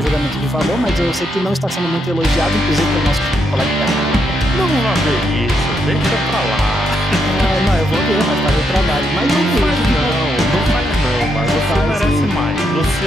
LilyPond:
<<
  \new Staff \with { instrumentName = "Lead electric guitar" } { \time 4/4 \key c \major \tempo 4 = 110 r1 | r1 | r1 | r1 |
r1 | r8 g''16 f''16 d''16 g'16 bes'16 g'16 f'16 r16 d'8 g'8 r8 | }
  \new Staff \with { instrumentName = "Distorted electric guitar" } { \clef bass \time 4/4 \key c \major <c g c'>8 <c g>8 <c g>8 <c g c'>8 <f, c f>8 <f, c>8 <f, c f>8 <f, c>8 | <g, d g>4. <c g c'>8 <g, d>8 <d a d'>4 <c g c'>8~ | <c g c'>4 <g, d g>8 <g, d>8 <f, c f>8 <g, d>8 <c g c'>4 | <g, d g>4. <c g c'>8 <g, d>8 <d a d'>4 <c g c'>8 |
<cis gis cis'>4 <f c' f'>8 <g, d g>8 <c g c'>4 <g, d g>8 <d a d'>8 | <g, d g>8 <g, d>8 <g, d g>8 <g, d>8 <g, d>8 <g, d>8 <g, d>8 <c g c'>8 | }
  \new Staff \with { instrumentName = "Distorted electric guitar" } { \clef bass \time 4/4 \key c \major <c g c'>8 <c g>8 <c g>8 <c g c'>8 <f, c f>8 <f, c>8 <f, c f>8 <f, c>8 | <g, d g>4. <c g c'>8 <g, d>8 <d a d'>4 <c g c'>8~ | <c g c'>4 <g, d g>8 <g, d>8 <f, c f>8 <g, d>8 <c g c'>4 | <g, d g>4. <c g c'>8 <g, d>8 <d a d'>4 <c g c'>8 |
<cis gis cis'>4 <f c' f'>8 <g, d g>8 <c g c'>4 <g, d g>8 <d a d'>8 | <g, d g>8 <g, d>8 <g, d g>8 <g, d>8 <g, d>8 <g, d>8 <g, d>8 <c g c'>8 | }
  \new Staff \with { instrumentName = "Distorted electric guitar" } { \clef bass \time 4/4 \key c \major r1 | <g, d g>4. <c g c'>8 <g, d>8 <d a d'>4 <c g c'>8~ | <c g c'>4 <g, d g>8 <g, d>8 <f, c f>8 <g, d>8 <c g c'>4 | <g, d g>4. <c g c'>8 <g, d>8 <d a d'>4 <c g c'>8 |
<cis gis cis'>4 <f c' f'>8 <g, d g>8 <c g c'>4 <g, d g>8 <d a d'>8 | <g, d g>2.~ <g, d g>8 <c g c'>8 | }
  \new Staff \with { instrumentName = "Fingered electric bass" } { \clef bass \time 4/4 \key c \major c,8 c,8 c,8 c,8 r2 | g,,4. c,8 g,,8 d,4 c,8~ | c,4 g,,8 g,,8 f,,8 g,,8 c,4 | g,,4. c,8 g,,8 d,4 c,8 |
cis,4 f,8 g,,8 c,4 g,,8 d,8 | g,,8 g,,8 g,,4 g,,8 g,,8 f,8 c,8 | }
  \new DrumStaff \with { instrumentName = "Drums" } \drummode { \time 4/4 <hho bd>4 <hho sn>8 bd8 r4 r4 | <cymc bd>8 cymc8 <cymc sn>8 <cymc bd>16 sn16 <cymc bd>8 <cymc sn>8 <cymc sn>8 <cymc bd>8 | <cymc bd>8 cymc8 <cymc sn>8 cymc8 <cymc bd>8 cymc8 <cymc sn>8 cymc8 | <cymc bd>8 cymc8 <cymc sn>8 <cymc bd>16 sn16 <cymc bd>8 cymc8 <cymc sn>8 <cymc bd>8 |
<cymc bd>8 cymc8 <cymc sn>8 <cymc bd>16 sn16 <cymc bd>8 cymc8 <cymc sn>8 <cymc bd>8 | <cymc bd>8 cymc8 <cymc sn>8 <cymc bd>8 <cymc bd>8 cymc8 <cymc sn>8 <cymc bd>8 | }
>>